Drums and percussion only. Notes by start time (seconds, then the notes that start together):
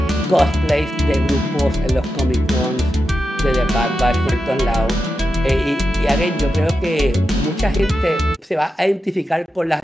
0.09 snare, closed hi-hat
0.24 closed hi-hat
0.39 closed hi-hat
0.54 closed hi-hat
0.69 kick, closed hi-hat
0.99 closed hi-hat
1.14 closed hi-hat
1.29 snare, closed hi-hat
1.59 closed hi-hat
1.74 closed hi-hat
1.89 kick, closed hi-hat
2.04 snare
2.19 closed hi-hat
2.34 closed hi-hat
2.49 snare, closed hi-hat
2.64 closed hi-hat
2.79 closed hi-hat
2.94 closed hi-hat
3.09 kick, closed hi-hat
3.39 closed hi-hat
3.54 closed hi-hat
3.69 snare, closed hi-hat
3.99 closed hi-hat
4.14 closed hi-hat
4.29 kick, closed hi-hat
4.59 closed hi-hat
4.74 closed hi-hat
4.90 snare, closed hi-hat
5.05 closed hi-hat
5.19 closed hi-hat
5.34 closed hi-hat
5.49 kick, closed hi-hat
5.80 closed hi-hat
5.94 closed hi-hat
6.09 snare, closed hi-hat
6.39 closed hi-hat
6.55 closed hi-hat
6.69 kick, closed hi-hat
6.84 snare
6.99 closed hi-hat
7.14 closed hi-hat
7.29 snare, closed hi-hat
7.44 closed hi-hat
7.59 closed hi-hat
7.74 closed hi-hat
7.89 kick, closed hi-hat
8.19 closed hi-hat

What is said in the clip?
cosplays de grupos en los Comic Cons de The Bad Batch por todos lados. Eh, y, y again, yo creo que mucha gente se va a identificar con las